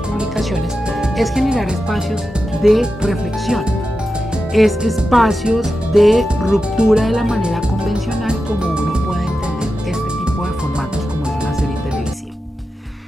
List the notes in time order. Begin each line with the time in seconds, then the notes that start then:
Already playing: F1 C3 E4 A4 C5
0.04 F4 A4 C5 E5 C6, pandeiro, maracas
0.20 A4 C5 E5, pandeiro, maracas, surdo
0.37 A#1 A#3 D4 G#4 A#4 C5 D5 G#5, pandeiro, maracas, surdo
0.55 A#4 D5 G#5, pandeiro, maracas, surdo
0.70 G#5, muted cavaquinho stroke, pandeiro, maracas
0.86 D4 G#4 A#4 C5 D5 G#5, pandeiro, maracas, surdo
1.03 A#1 F3 D4 A#4 D5 G#5, pandeiro, maracas, surdo
1.20 A#4 D5 G#5, pandeiro, maracas
1.35 A#1 D4 G#4 C5 G5, pandeiro, maracas
1.51 A#4 D5 G#5, pandeiro, maracas, surdo
1.69 F2 A#3 D4 A#4 D5 F5 G#5, pandeiro, maracas, surdo
1.86 A#4 D5 G#5, pandeiro, maracas
2.01 D4 G#4 C5, muted cavaquinho stroke, pandeiro, maracas
2.17 pandeiro, maracas
2.35 A#1 F3, pandeiro, maracas, surdo
2.51 D4 G#4 A#4 C5 D5 G#5, pandeiro, maracas
2.67 D4 A#4 D5 G#5, pandeiro
2.82 A#4 D5 G#5, pandeiro, maracas, surdo
3.00 A1 A3 E4 G4 A4 C5 E5 G5, pandeiro, maracas, surdo
3.17 C5 E5 G5, pandeiro, maracas, surdo
3.32 E4 G4 C5 A5, muted cavaquinho stroke, pandeiro
3.48 E4 G4 C5 E5 G5, pandeiro, maracas, surdo
3.66 A1 E3 E4 G4 A4 C5 E5 G5, pandeiro, maracas, surdo
3.83 C5 E5 G5, pandeiro, maracas
3.98 A1 E4 G4 C5 G5, pandeiro
4.14 C5 E5 G5, pandeiro, maracas, surdo
4.32 E2 A3 A4 C5 E5 G5, pandeiro, maracas, surdo
4.49 C5 E5 G5, pandeiro, maracas
4.64 E4 G4 C5, muted cavaquinho stroke, pandeiro
4.80 pandeiro, maracas
4.98 F1 E3, pandeiro, maracas, surdo
5.15 E4 G4 C5 E5 G5, pandeiro, maracas
5.30 A4 C5 E5 G5, pandeiro, maracas
5.46 C5 E5 G5, pandeiro, maracas, surdo
5.64 E1 E3 A#3 D4 G4 A#4 D5 E5, pandeiro, maracas, surdo
5.81 A#4 D5 E5, pandeiro, maracas, surdo
5.96 A#3 D4 G4 A5, muted cavaquinho stroke, pandeiro
6.12 A#3 D4 G4 A#4 D5 E5, pandeiro, maracas, surdo
6.29 E1 E3 A#3 D4 G4 A#4 D5 E5, pandeiro, maracas, surdo
6.46 A#4 D5 E5, pandeiro, maracas
6.62 G#1 A#3 D4 G4 G5, pandeiro, maracas
6.77 A#4 D5 E5, pandeiro, maracas, surdo
6.96 A1 A2 G3 C#4 E4 A4 C#5 G5 A5, pandeiro, maracas, surdo
7.13 A4 C#5 G5 A#5, pandeiro, maracas
7.29 G3 C#4 E4 A5, muted cavaquinho stroke, pandeiro
7.44 pandeiro, maracas
7.62 A1 E3, pandeiro, maracas, surdo
7.79 G3 C#4 E4 A4 C#5 G5, pandeiro, maracas
7.94 E4 A4 C#5 G5, pandeiro, surdo
8.10 A4 C#5 G5, pandeiro, maracas, surdo
8.28 D2 D3 A3 C4 F4 A4 C5 D5, pandeiro, maracas, surdo
8.45 A4 C5 D5, pandeiro, maracas, surdo
8.60 A3 C4 F4 D6, muted cavaquinho stroke, pandeiro
8.76 A3 C4 F4 A4 C5 D5, pandeiro, maracas, surdo
8.94 D2 A2 A3 C4 F4 A4 C5 D5, pandeiro, maracas, surdo
9.11 A4 C5 D5, pandeiro, maracas
9.26 D2 A3 C4 F4 C6, pandeiro
9.42 A4 C5 D5, pandeiro, maracas, surdo
9.60 A1 D3 F4 A4 C5 D5, pandeiro, maracas, surdo
9.77 A4 C5 D5, pandeiro, maracas
9.93 A3 C4 F4 D6, muted cavaquinho stroke, pandeiro, maracas
10.09 pandeiro, maracas
10.26 D2 A2, pandeiro, maracas, surdo
10.43 A3 C4 F4 A4 C5 D5, pandeiro, maracas
10.58 F4 A4 C5 D5 C6, pandeiro, maracas, surdo
10.74 A4 C5 D5, pandeiro, maracas, surdo
10.92 D2 D3 A3 C4 F4 A4 C5 D5, pandeiro, maracas, surdo
11.09 A4 C5 D5, pandeiro, maracas, surdo
11.24 A3 C4 F4 A5, muted cavaquinho stroke, pandeiro, maracas
11.40 A3 C4 F4 A4 C5 D5, pandeiro, maracas, surdo
11.58 D2 A2 A3 C4 F4 A4 C5 D5, pandeiro, maracas, surdo
11.76 A4 C5 D5, pandeiro, maracas
11.90 D2 A3 C4 F4 G5, pandeiro
12.06 A4 C5 D5, pandeiro, maracas, surdo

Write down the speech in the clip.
publicaciones es generar espacios de reflexión es espacios de ruptura de la manera convencional como uno puede entender este tipo de formatos como es una serie televisiva.